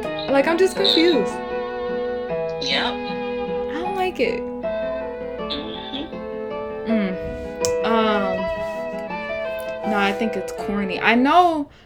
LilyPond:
<<
  \new Staff \with { instrumentName = "Violin" } { \time 3/4 \key e \phrygian \tempo 4 = 80 gis'8 fis'8 fis'2 | gis'2~ gis'8 r8 | c''8 b'8 a'8 g'8 a'4 | b'4 e''2 |
d''8 c''8 b'4 a'4 | }
  \new Staff \with { instrumentName = "Nylon-string guitar" } { \time 3/4 \key e \phrygian << { dis''4 cis''16 a'16 b'16 a'16 b'4 | e''2 gis''4 | e''4 d''4 c''8 d''8 | e''4 b'4 b''4 |
a''4 g''4 f''4 | } \\ { dis8 <a b>8 <a b>8 <a b>8 <a b>8 <a b>8 | e8 <gis b>8 <gis b>8 <gis b>8 <gis b>8 <gis b>8 | a,16 c'16 a'16 c'16 a16 c'16 a'16 c'16 a16 c'16 a'16 c'16 | gis,16 gis16 b16 gis16 e'16 gis16 b16 gis16 e'16 gis16 b16 gis16 |
a,16 e''16 c''16 e''16 e'16 e''16 c''16 e''16 d16 d''16 a'16 d''16 | } >> }
>>